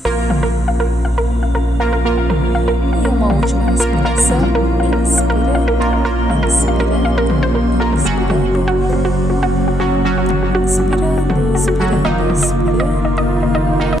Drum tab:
T2 |--o-------------|--o-------o----o|--o-------------|--o-------o----o|

T2 |--o-------------|--o-------o----o|--o-------------|